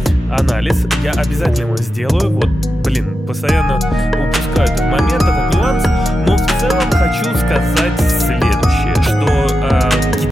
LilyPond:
<<
  \new Staff \with { instrumentName = "Synth bell" } { \time 4/4 \key ees \minor \tempo 4 = 140 r1 | r1 | ees'''4 r2 r8 d'''8 | ees'''4 ges'''8 f'''2 ees'''8 |
f'''4 r2 r8 d'''8 | ees'''4 ges'''8 aes'''4. r4 | }
  \new Staff \with { instrumentName = "Flute" } { \time 4/4 \key ees \minor r1 | r1 | aes''8. ges''16 ees''4 r8 f''8 ges''8 aes''8 | ges''8. aes''16 ges''4 r8 ges''8 aes''8 ges''8 |
f''8. ees''16 d''4 r8 ees''8 f''8 aes''8 | ges''8. aes''16 ges''4. ges''8 ees''8 r8 | }
  \new Staff \with { instrumentName = "Analog synth pad" } { \time 4/4 \key ees \minor r1 | r1 | <ges ees' bes'>1~ | <ges ees' bes'>1 |
<f d' bes'>1 | <ges ces' aes'>1 | }
  \new Staff \with { instrumentName = "Tine electric piano" } { \clef bass \time 4/4 \key ees \minor bes,8 d8 f4 d'8 bes,8 d4 | aes,8 ees8 ges4 ces'8 aes,8 ees4 | ees8 ges8 bes4 ees''8 ees8 ges4 | ees8 ges8 bes4 ees''8 ees8 ges4 |
bes,8 d8 f4 d'8 bes,8 d4 | aes,8 ees8 ges4 ces'8 aes,8 ees4 | }
  \new Staff \with { instrumentName = "808-style bass" } { \clef bass \time 4/4 \key ees \minor bes,,8. bes,,16 bes,,8 bes,,4 bes,,8. bes,8. | r8. aes,,16 aes,8 aes,,4 aes,,8 r4 | ees,,4 ees,,4 bes,,16 ees,,16 ees,,4 bes,,8 | ees,,8 d,,16 ees,,16 d,,8 ees,,8. bes,,16 ees,,4 bes,,16 ees,,16 |
bes,,8 r8 bes,,4. bes,,4 bes,,8 | aes,,8. aes,,16 aes,8 aes,,4 aes,,4 aes,16 aes,,16 | }
  \new DrumStaff \with { instrumentName = "Drums" } \drummode { \time 4/4 <hh bd>8. <hh bd>16 hh8 <bd ss>8 <hc hh>8 hh16 hh16 r16 bd16 hh8 | hh8. <hh bd>16 hh8 <bd ss>8 hh8 hh16 hh16 r4 | <hh bd>8. hh16 r8 ss8 <hc hh>8 <hh bd>16 hh16 hh8 <bd ss>16 hh16 | <hh bd>8. <hh bd>16 r8 <bd ss>8 hh8 bd16 hh16 hc16 hh16 <hh ss>16 hc16 |
<hh bd>8. hh16 r8 ss8 <hc hh>8 <hh bd>16 hh16 hh8 <bd ss>16 hh16 | <hh bd>8. <hh bd>16 r8 <bd ss>8 hh8 bd16 hh16 hc16 hh16 <hh ss>8 | }
>>